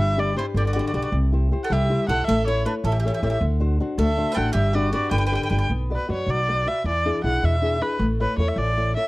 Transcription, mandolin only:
0, 0, Header, 1, 2, 480
1, 0, Start_track
1, 0, Key_signature, 1, "major"
1, 0, Tempo, 382409
1, 1413, Time_signature, 6, 3, 24, 8
1, 7166, Key_signature, 2, "minor"
1, 11395, End_track
2, 0, Start_track
2, 0, Title_t, "Mandolin"
2, 0, Program_c, 0, 25
2, 486, Note_on_c, 0, 64, 59
2, 548, Note_off_c, 0, 64, 0
2, 718, Note_on_c, 0, 67, 58
2, 796, Note_off_c, 0, 67, 0
2, 844, Note_on_c, 0, 66, 39
2, 903, Note_off_c, 0, 66, 0
2, 918, Note_on_c, 0, 66, 59
2, 978, Note_off_c, 0, 66, 0
2, 993, Note_on_c, 0, 66, 46
2, 1075, Note_off_c, 0, 66, 0
2, 1097, Note_on_c, 0, 66, 45
2, 1166, Note_off_c, 0, 66, 0
2, 1181, Note_on_c, 0, 66, 41
2, 1263, Note_off_c, 0, 66, 0
2, 1285, Note_on_c, 0, 66, 50
2, 1362, Note_off_c, 0, 66, 0
2, 2063, Note_on_c, 0, 69, 61
2, 2168, Note_off_c, 0, 69, 0
2, 2168, Note_on_c, 0, 67, 75
2, 2627, Note_on_c, 0, 69, 74
2, 2636, Note_off_c, 0, 67, 0
2, 2843, Note_off_c, 0, 69, 0
2, 2871, Note_on_c, 0, 69, 89
2, 3093, Note_off_c, 0, 69, 0
2, 3110, Note_on_c, 0, 64, 66
2, 3324, Note_off_c, 0, 64, 0
2, 3339, Note_on_c, 0, 62, 64
2, 3402, Note_off_c, 0, 62, 0
2, 3572, Note_on_c, 0, 69, 69
2, 3661, Note_off_c, 0, 69, 0
2, 3664, Note_on_c, 0, 67, 53
2, 3747, Note_off_c, 0, 67, 0
2, 3762, Note_on_c, 0, 67, 67
2, 3846, Note_off_c, 0, 67, 0
2, 3861, Note_on_c, 0, 67, 49
2, 3931, Note_off_c, 0, 67, 0
2, 3946, Note_on_c, 0, 67, 50
2, 4034, Note_off_c, 0, 67, 0
2, 4058, Note_on_c, 0, 67, 39
2, 4126, Note_off_c, 0, 67, 0
2, 4141, Note_on_c, 0, 67, 51
2, 4224, Note_off_c, 0, 67, 0
2, 5002, Note_on_c, 0, 69, 77
2, 5420, Note_off_c, 0, 69, 0
2, 5420, Note_on_c, 0, 71, 53
2, 5455, Note_on_c, 0, 69, 71
2, 5478, Note_off_c, 0, 71, 0
2, 5678, Note_off_c, 0, 69, 0
2, 5683, Note_on_c, 0, 67, 91
2, 5938, Note_off_c, 0, 67, 0
2, 5938, Note_on_c, 0, 66, 74
2, 6169, Note_off_c, 0, 66, 0
2, 6184, Note_on_c, 0, 66, 65
2, 6413, Note_off_c, 0, 66, 0
2, 6417, Note_on_c, 0, 71, 72
2, 6488, Note_off_c, 0, 71, 0
2, 6503, Note_on_c, 0, 71, 58
2, 6595, Note_off_c, 0, 71, 0
2, 6610, Note_on_c, 0, 71, 67
2, 6705, Note_off_c, 0, 71, 0
2, 6720, Note_on_c, 0, 71, 57
2, 6804, Note_off_c, 0, 71, 0
2, 6820, Note_on_c, 0, 71, 53
2, 6883, Note_off_c, 0, 71, 0
2, 6898, Note_on_c, 0, 71, 48
2, 6996, Note_off_c, 0, 71, 0
2, 7013, Note_on_c, 0, 71, 59
2, 7100, Note_off_c, 0, 71, 0
2, 11395, End_track
0, 0, End_of_file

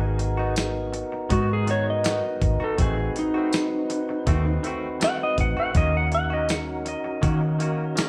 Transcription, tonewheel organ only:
0, 0, Header, 1, 2, 480
1, 0, Start_track
1, 0, Tempo, 740741
1, 1807, Time_signature, 4, 2, 24, 8
1, 5238, End_track
2, 0, Start_track
2, 0, Title_t, "Tonewheel organ"
2, 0, Program_c, 0, 16
2, 0, Note_on_c, 0, 59, 63
2, 0, Note_on_c, 0, 63, 56
2, 0, Note_on_c, 0, 66, 56
2, 0, Note_on_c, 0, 70, 66
2, 1778, Note_off_c, 0, 59, 0
2, 1781, Note_off_c, 0, 63, 0
2, 1782, Note_off_c, 0, 66, 0
2, 1786, Note_off_c, 0, 70, 0
2, 1799, Note_on_c, 0, 60, 60
2, 1803, Note_on_c, 0, 63, 55
2, 1806, Note_on_c, 0, 66, 56
2, 1812, Note_on_c, 0, 71, 69
2, 3697, Note_off_c, 0, 60, 0
2, 3699, Note_off_c, 0, 63, 0
2, 3700, Note_off_c, 0, 66, 0
2, 3703, Note_off_c, 0, 71, 0
2, 3722, Note_on_c, 0, 61, 61
2, 3723, Note_on_c, 0, 63, 56
2, 3730, Note_on_c, 0, 66, 55
2, 3734, Note_on_c, 0, 70, 71
2, 5238, Note_off_c, 0, 61, 0
2, 5238, Note_off_c, 0, 63, 0
2, 5238, Note_off_c, 0, 66, 0
2, 5238, Note_off_c, 0, 70, 0
2, 5238, End_track
0, 0, End_of_file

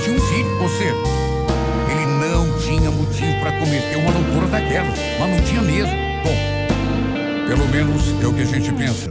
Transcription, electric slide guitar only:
0, 0, Header, 1, 2, 480
1, 0, Start_track
1, 0, Key_signature, -2, "minor"
1, 0, Tempo, 869565
1, 1538, Time_signature, 12, 3, 24, 8
1, 5002, End_track
2, 0, Start_track
2, 0, Title_t, "Electric slide guitar"
2, 0, Program_c, 0, 29
2, 1779, Note_on_c, 0, 67, 91
2, 2011, Note_off_c, 0, 67, 0
2, 2023, Note_on_c, 0, 62, 76
2, 2253, Note_on_c, 0, 60, 58
2, 2254, Note_off_c, 0, 62, 0
2, 2488, Note_off_c, 0, 60, 0
2, 2502, Note_on_c, 0, 67, 77
2, 2733, Note_off_c, 0, 67, 0
2, 2744, Note_on_c, 0, 62, 73
2, 2975, Note_off_c, 0, 62, 0
2, 2986, Note_on_c, 0, 60, 74
2, 3215, Note_off_c, 0, 60, 0
2, 3226, Note_on_c, 0, 67, 83
2, 3455, Note_off_c, 0, 67, 0
2, 3463, Note_on_c, 0, 62, 80
2, 3693, Note_off_c, 0, 62, 0
2, 3708, Note_on_c, 0, 60, 68
2, 3936, Note_off_c, 0, 60, 0
2, 3946, Note_on_c, 0, 62, 74
2, 4880, Note_off_c, 0, 62, 0
2, 5002, End_track
0, 0, End_of_file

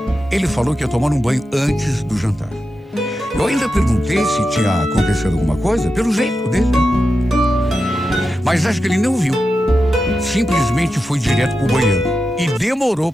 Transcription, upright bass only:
0, 0, Header, 1, 2, 480
1, 0, Start_track
1, 0, Tempo, 813008
1, 45, Time_signature, 4, 2, 24, 8
1, 3405, Tempo, 785340
1, 7566, End_track
2, 0, Start_track
2, 0, Title_t, "Upright bass"
2, 0, Program_c, 0, 32
2, 42, Note_on_c, 0, 37, 84
2, 197, Note_off_c, 0, 37, 0
2, 276, Note_on_c, 0, 37, 77
2, 740, Note_off_c, 0, 37, 0
2, 990, Note_on_c, 0, 32, 94
2, 1629, Note_off_c, 0, 32, 0
2, 1970, Note_on_c, 0, 38, 77
2, 2128, Note_off_c, 0, 38, 0
2, 2218, Note_on_c, 0, 38, 74
2, 2681, Note_off_c, 0, 38, 0
2, 2933, Note_on_c, 0, 33, 100
2, 3543, Note_off_c, 0, 33, 0
2, 3878, Note_on_c, 0, 35, 84
2, 4033, Note_off_c, 0, 35, 0
2, 4113, Note_on_c, 0, 35, 80
2, 4581, Note_off_c, 0, 35, 0
2, 4831, Note_on_c, 0, 42, 99
2, 5456, Note_off_c, 0, 42, 0
2, 5795, Note_on_c, 0, 37, 91
2, 5952, Note_off_c, 0, 37, 0
2, 6035, Note_on_c, 0, 37, 87
2, 6506, Note_off_c, 0, 37, 0
2, 6760, Note_on_c, 0, 32, 107
2, 7387, Note_off_c, 0, 32, 0
2, 7566, End_track
0, 0, End_of_file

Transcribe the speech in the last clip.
ele falou que ia tomar um banho antes do jantar. Eu ainda perguntei se tinha acontecido alguma coisa, pelo jeito dele, né? Mas acho que ele não viu. Simplesmente foi direto pro banheiro e demorou